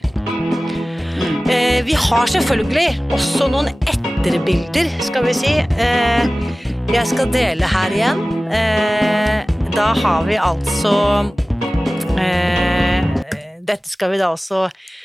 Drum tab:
HH |x-x-x-x-x-x-x-x-|x-x-x-x-x-x-x-x-|x-x-x-x-x-x-----|x-x-x-x-x-x-x-x-|
SD |----o-o---o-o---|----o-o-----o---|----o-------oo--|----o-------o---|
T2 |----------------|----------------|--------------o-|----------------|
FT |----------------|----------------|---------------o|----------------|
BD |oo--------------|oo--------------|oo-o--o---------|oo--------------|

HH |x-x-x-x-x-x-x-x-|x-x-x-x-x-x-x-x-|x-x-x-x-x-x-----|
SD |----o-------o---|----o-------o---|----o-o--------o|
T2 |----------------|----------------|--------------o-|
FT |----------------|----------------|----------------|
BD |oo--------------|oo--------------|oo-o--o-----oo--|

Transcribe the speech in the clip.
Eh, vi har selvfølgelig også noen etterbilder, skal vi si. Eh, jeg skal dele her igjen. Eh, da har vi altså Dette skal vi da også